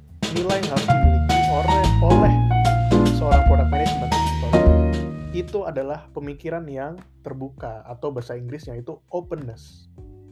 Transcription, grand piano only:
0, 0, Header, 1, 2, 480
1, 0, Start_track
1, 0, Key_signature, -6, "minor"
1, 0, Tempo, 404040
1, 1220, Time_signature, 3, 2, 24, 8
1, 10018, End_track
2, 0, Start_track
2, 0, Title_t, "Grand piano"
2, 0, Program_c, 0, 0
2, 1049, Note_on_c, 0, 77, 93
2, 1496, Note_off_c, 0, 77, 0
2, 1534, Note_on_c, 0, 78, 97
2, 1996, Note_on_c, 0, 82, 103
2, 2027, Note_off_c, 0, 78, 0
2, 2497, Note_on_c, 0, 56, 58
2, 2497, Note_on_c, 0, 80, 94
2, 2498, Note_on_c, 0, 59, 51
2, 2499, Note_off_c, 0, 82, 0
2, 2503, Note_on_c, 0, 65, 62
2, 2507, Note_on_c, 0, 62, 60
2, 2649, Note_off_c, 0, 56, 0
2, 2649, Note_off_c, 0, 59, 0
2, 2652, Note_off_c, 0, 65, 0
2, 2654, Note_off_c, 0, 62, 0
2, 2952, Note_off_c, 0, 80, 0
2, 2976, Note_on_c, 0, 78, 80
2, 3145, Note_off_c, 0, 78, 0
2, 3149, Note_on_c, 0, 77, 79
2, 3458, Note_on_c, 0, 59, 60
2, 3462, Note_on_c, 0, 56, 67
2, 3462, Note_on_c, 0, 62, 61
2, 3471, Note_on_c, 0, 65, 71
2, 3610, Note_off_c, 0, 59, 0
2, 3612, Note_off_c, 0, 56, 0
2, 3612, Note_off_c, 0, 62, 0
2, 3616, Note_off_c, 0, 65, 0
2, 3921, Note_off_c, 0, 77, 0
2, 3939, Note_on_c, 0, 77, 99
2, 4384, Note_off_c, 0, 77, 0
2, 4424, Note_on_c, 0, 78, 78
2, 4889, Note_on_c, 0, 82, 90
2, 4914, Note_off_c, 0, 78, 0
2, 5381, Note_on_c, 0, 58, 62
2, 5385, Note_on_c, 0, 75, 85
2, 5386, Note_off_c, 0, 82, 0
2, 5387, Note_on_c, 0, 54, 64
2, 5395, Note_on_c, 0, 65, 72
2, 5396, Note_on_c, 0, 61, 56
2, 5995, Note_off_c, 0, 58, 0
2, 5998, Note_off_c, 0, 54, 0
2, 6002, Note_off_c, 0, 65, 0
2, 6003, Note_off_c, 0, 61, 0
2, 6771, Note_off_c, 0, 75, 0
2, 6818, Note_on_c, 0, 58, 60
2, 6820, Note_on_c, 0, 54, 68
2, 6822, Note_on_c, 0, 61, 64
2, 6834, Note_on_c, 0, 65, 69
2, 6970, Note_off_c, 0, 58, 0
2, 6971, Note_off_c, 0, 54, 0
2, 6972, Note_off_c, 0, 61, 0
2, 6978, Note_off_c, 0, 65, 0
2, 10018, End_track
0, 0, End_of_file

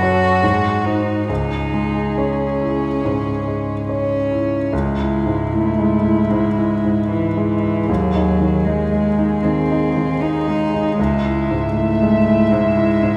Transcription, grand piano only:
0, 0, Header, 1, 2, 480
1, 0, Start_track
1, 0, Key_signature, 4, "minor"
1, 0, Tempo, 863309
1, 719, Time_signature, 4, 2, 24, 8
1, 1690, Tempo, 841515
1, 2650, Tempo, 787402
1, 5530, Tempo, 767263
1, 7853, End_track
2, 0, Start_track
2, 0, Title_t, "Grand piano"
2, 0, Program_c, 0, 0
2, 0, Control_c, 0, 64, 127
2, 0, Note_on_c, 0, 42, 40
2, 15, Note_on_c, 0, 66, 30
2, 15, Note_on_c, 0, 73, 33
2, 217, Note_off_c, 0, 66, 0
2, 217, Note_off_c, 0, 73, 0
2, 224, Note_off_c, 0, 42, 0
2, 241, Note_on_c, 0, 44, 37
2, 249, Control_c, 0, 64, 0
2, 343, Control_c, 0, 64, 127
2, 477, Note_on_c, 0, 63, 27
2, 479, Note_on_c, 0, 72, 30
2, 698, Note_off_c, 0, 63, 0
2, 699, Note_off_c, 0, 72, 0
2, 707, Note_off_c, 0, 44, 0
2, 720, Note_on_c, 0, 37, 35
2, 730, Control_c, 0, 64, 0
2, 825, Control_c, 0, 64, 127
2, 967, Note_on_c, 0, 56, 31
2, 1212, Note_on_c, 0, 73, 31
2, 1356, Note_off_c, 0, 56, 0
2, 1455, Note_on_c, 0, 64, 28
2, 1596, Note_off_c, 0, 73, 0
2, 1669, Note_off_c, 0, 37, 0
2, 1695, Note_on_c, 0, 44, 29
2, 1839, Note_off_c, 0, 64, 0
2, 1939, Note_on_c, 0, 56, 28
2, 2081, Note_off_c, 0, 44, 0
2, 2177, Note_on_c, 0, 73, 28
2, 2320, Note_off_c, 0, 56, 0
2, 2419, Note_on_c, 0, 64, 25
2, 2559, Note_off_c, 0, 73, 0
2, 2653, Note_off_c, 0, 64, 0
2, 2654, Note_on_c, 0, 37, 41
2, 2663, Control_c, 0, 64, 0
2, 2778, Control_c, 0, 64, 127
2, 2817, Note_on_c, 0, 64, 31
2, 2979, Note_on_c, 0, 44, 35
2, 3077, Note_off_c, 0, 64, 0
2, 3140, Note_on_c, 0, 64, 33
2, 3236, Note_off_c, 0, 44, 0
2, 3300, Note_on_c, 0, 56, 33
2, 3394, Note_off_c, 0, 64, 0
2, 3457, Note_on_c, 0, 64, 31
2, 3553, Note_off_c, 0, 56, 0
2, 3593, Note_off_c, 0, 37, 0
2, 3617, Note_on_c, 0, 44, 34
2, 3712, Note_off_c, 0, 64, 0
2, 3779, Note_on_c, 0, 64, 38
2, 3874, Note_off_c, 0, 44, 0
2, 3941, Note_on_c, 0, 44, 29
2, 4037, Note_off_c, 0, 64, 0
2, 4104, Note_on_c, 0, 64, 33
2, 4199, Note_off_c, 0, 44, 0
2, 4263, Note_on_c, 0, 56, 35
2, 4360, Note_off_c, 0, 64, 0
2, 4425, Note_on_c, 0, 64, 31
2, 4519, Note_off_c, 0, 56, 0
2, 4582, Note_off_c, 0, 64, 0
2, 4582, Note_on_c, 0, 39, 43
2, 4593, Control_c, 0, 64, 0
2, 4705, Control_c, 0, 64, 127
2, 4740, Note_on_c, 0, 63, 33
2, 4895, Note_on_c, 0, 51, 35
2, 4989, Note_off_c, 0, 63, 0
2, 5053, Note_on_c, 0, 63, 36
2, 5147, Note_off_c, 0, 51, 0
2, 5211, Note_on_c, 0, 56, 31
2, 5307, Note_off_c, 0, 63, 0
2, 5369, Note_on_c, 0, 63, 33
2, 5467, Note_off_c, 0, 56, 0
2, 5506, Note_off_c, 0, 39, 0
2, 5533, Note_on_c, 0, 51, 35
2, 5627, Note_off_c, 0, 63, 0
2, 5696, Note_on_c, 0, 63, 35
2, 5791, Note_off_c, 0, 51, 0
2, 5857, Note_on_c, 0, 51, 35
2, 5951, Note_off_c, 0, 63, 0
2, 6015, Note_on_c, 0, 63, 34
2, 6110, Note_off_c, 0, 51, 0
2, 6175, Note_on_c, 0, 56, 36
2, 6268, Note_off_c, 0, 63, 0
2, 6335, Note_on_c, 0, 63, 35
2, 6429, Note_off_c, 0, 56, 0
2, 6493, Note_off_c, 0, 63, 0
2, 6498, Note_on_c, 0, 37, 44
2, 6502, Control_c, 0, 64, 0
2, 6601, Control_c, 0, 64, 127
2, 6658, Note_on_c, 0, 64, 34
2, 6818, Note_on_c, 0, 44, 36
2, 6915, Note_off_c, 0, 64, 0
2, 6982, Note_on_c, 0, 64, 37
2, 7075, Note_off_c, 0, 44, 0
2, 7141, Note_on_c, 0, 56, 37
2, 7235, Note_off_c, 0, 64, 0
2, 7299, Note_on_c, 0, 64, 35
2, 7392, Note_off_c, 0, 56, 0
2, 7430, Note_off_c, 0, 37, 0
2, 7454, Note_on_c, 0, 44, 38
2, 7549, Note_off_c, 0, 64, 0
2, 7610, Note_on_c, 0, 64, 40
2, 7707, Note_off_c, 0, 44, 0
2, 7772, Note_on_c, 0, 44, 36
2, 7853, Note_off_c, 0, 44, 0
2, 7853, Note_off_c, 0, 64, 0
2, 7853, End_track
0, 0, End_of_file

